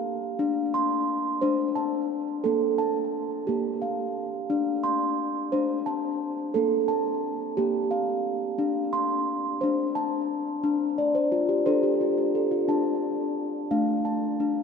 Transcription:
0.00 0.18 A#3 medium
0.00 0.74 F5 medium
0.39 1.08 D4 loud
0.74 1.77 C6 medium
1.41 2.24 D4 medium
1.41 2.11 C5 medium
1.76 2.77 A5 medium
2.44 3.26 A#3 medium
2.44 3.13 A4 medium
2.78 3.82 A5 medium
3.47 4.29 A#3 medium
3.47 4.16 G4 medium
3.82 4.85 F5 medium
4.50 5.19 D4 medium
4.84 5.87 C6 medium
5.52 6.34 D4 medium
5.52 6.21 C5 medium
5.86 6.87 A5 medium
6.54 7.36 A#3 medium
6.54 7.23 A4 medium
6.88 7.91 A5 medium
7.57 8.39 A#3 medium
7.57 8.26 G4 medium
7.91 8.94 F5 medium
8.58 9.28 D4 medium
8.93 9.96 C6 medium
9.61 10.44 D4 medium
9.61 10.30 C5 medium
9.95 10.98 A5 medium
10.63 11.32 D4 medium
10.98 11.30 D5 medium
11.15 11.47 C5 medium
11.32 11.64 F4 medium
11.49 11.81 G4 medium
11.66 12.48 D4 medium
11.66 11.99 A4 medium
11.66 12.35 C5 medium
11.83 12.15 G4 medium
12.01 12.33 F4 medium
12.18 12.50 G4 medium
12.35 12.67 A4 medium
12.51 12.83 F4 medium
12.68 13.37 D4 medium
12.68 13.71 A5 medium
13.71 14.25 A3 medium
13.71 14.39 D4 medium
13.71 14.63 F5 medium
14.05 14.63 A5 medium
14.40 14.63 D4 medium

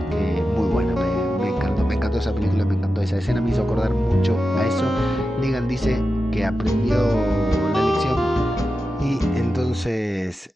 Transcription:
0.00 0.70 D#3 medium
0.00 0.28 A#3 medium
0.00 0.28 C#4 medium
0.00 0.28 F#4 medium
0.07 0.67 D#2 medium
0.07 0.35 G#3 medium
0.34 0.95 A#3 medium
0.71 1.52 A#1 medium
0.71 1.55 A#2 medium
0.71 0.99 A#3 medium
0.71 0.99 C#4 soft
0.71 0.99 F#4 medium
0.96 1.34 C#4 medium
1.13 1.42 A#3 medium
1.13 1.43 C#4 medium
1.13 1.43 F#4 medium
1.39 1.77 B3 medium
1.56 1.76 C#2 medium
1.56 2.39 C#3 medium
1.56 1.69 G#3 medium
1.56 1.69 B3 medium
1.56 1.69 E4 medium
1.77 2.37 C#2 medium
1.77 2.38 G#3 medium
1.77 2.39 B3 medium
1.77 2.38 E4 medium
2.42 3.23 F#2 loud
2.42 3.25 F#2 medium
2.42 3.23 E3 medium
2.42 3.24 A#3 medium
2.42 3.24 D4 medium
3.26 3.46 B1 loud
3.26 4.10 B2 medium
3.26 3.84 F#3 medium
3.26 3.84 A#3 medium
3.26 3.85 D#4 medium
3.47 4.07 B1 medium
3.47 3.76 G#3 medium
3.74 4.37 A#3 medium
4.11 4.92 F#2 loud
4.11 4.94 F#2 medium
4.11 4.51 F#3 medium
4.11 4.51 A#3 soft
4.11 4.51 D#4 medium
4.36 4.80 C#4 loud
4.54 4.82 F#3 soft
4.54 4.83 A#3 medium
4.54 4.83 D#4 medium
4.78 5.19 C4 medium
4.96 5.16 A#1 loud
4.96 5.79 A#3 medium
4.96 5.14 C#4 soft
4.96 5.15 G#4 medium
4.96 5.15 C5 medium
5.17 5.77 A#1 medium
5.17 5.78 C#4 medium
5.17 5.78 G#4 medium
5.17 5.78 C5 medium
5.81 6.62 A1 loud
5.81 6.64 A3 medium
5.81 6.63 D#4 medium
5.81 6.63 G4 medium
5.81 6.64 C#5 medium
6.66 6.86 G#1 loud
6.66 7.50 G#3 soft
6.66 7.49 C4 medium
6.66 7.48 G4 medium
6.66 7.49 A#4 medium
6.66 kick medium
6.66 cross-stick medium
6.66 closed hi-hat medium
6.87 7.47 G#1 medium
6.87 7.15 D4 medium
6.87 closed hi-hat soft
7.09 closed hi-hat soft
7.14 7.74 D#4 medium
7.30 kick soft
7.30 closed hi-hat soft
7.51 8.32 D#2 loud
7.51 8.34 D#3 medium
7.51 7.79 C4 medium
7.51 7.79 G4 medium
7.51 7.79 A#4 medium
7.51 kick medium
7.51 cross-stick medium
7.51 closed hi-hat soft
7.73 8.13 G4 loud
7.73 closed hi-hat soft
7.93 8.35 C4 medium
7.93 8.35 G4 medium
7.93 8.35 A#4 medium
7.93 cross-stick medium
7.93 closed hi-hat soft
8.15 8.56 F4 medium
8.15 kick soft
8.15 closed hi-hat soft
8.36 8.56 A#1 loud
8.36 9.19 A#2 medium
8.36 8.49 G#3 medium
8.36 8.49 B3 medium
8.36 8.49 D4 medium
8.36 kick medium
8.36 closed hi-hat medium
8.57 9.17 A#1 medium
8.57 9.18 G#3 medium
8.57 9.19 B3 medium
8.57 9.19 D4 medium
8.57 cross-stick medium
8.57 closed hi-hat soft
8.78 closed hi-hat soft
9.00 kick soft
9.00 closed hi-hat soft
9.20 9.87 F2 medium
9.20 9.87 F3 medium
9.20 9.79 G#3 medium
9.20 9.79 B3 medium
9.20 9.79 D4 medium
9.20 kick medium
9.20 cross-stick medium
9.20 closed hi-hat medium
9.42 closed hi-hat soft
9.63 closed hi-hat soft

